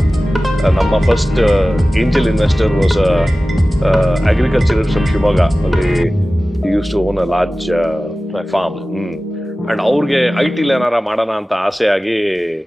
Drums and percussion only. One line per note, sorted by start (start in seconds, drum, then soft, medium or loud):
0.00 kick loud
0.00 shaker soft
0.14 shaker medium
0.35 cross-stick loud
0.45 shaker soft
0.58 claves soft
0.58 shaker medium
0.67 kick loud
1.03 kick loud
1.03 claves medium
1.03 shaker medium
1.11 cross-stick loud
1.25 shaker soft
1.48 kick medium
1.48 claves medium
1.48 shaker medium
1.79 kick loud
1.79 shaker soft
1.92 shaker medium
2.15 cross-stick loud
2.23 shaker soft
2.37 shaker medium
2.46 kick loud
2.82 kick medium
2.82 claves medium
2.82 shaker medium
2.91 cross-stick medium
3.05 shaker soft
3.27 kick medium
3.27 claves medium
3.27 shaker medium
3.49 claves medium
3.58 kick loud
3.58 shaker soft
3.71 shaker medium
3.94 cross-stick loud
4.02 shaker soft
4.16 claves soft
4.16 shaker medium
4.25 kick loud
4.61 kick loud
4.61 claves medium
4.61 shaker medium
4.70 cross-stick medium
4.84 shaker soft
5.06 kick medium
5.06 claves medium
5.06 shaker medium
5.37 kick loud
5.37 shaker soft
5.50 shaker medium
5.73 kick medium
5.73 cross-stick loud
5.82 shaker soft
5.95 shaker medium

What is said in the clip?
Uh, ನಮ್ಮ first angel investor was agriculture from Shivamogga ಅಲ್ಲಿ used to own a large farm hmm and ಅವ್ರಿಗೆ ಐ ಟಿಲಿ ಏನಾರ ಮಾಡೋಣ ಅಂತ ಆಸೆ ಆಗಿ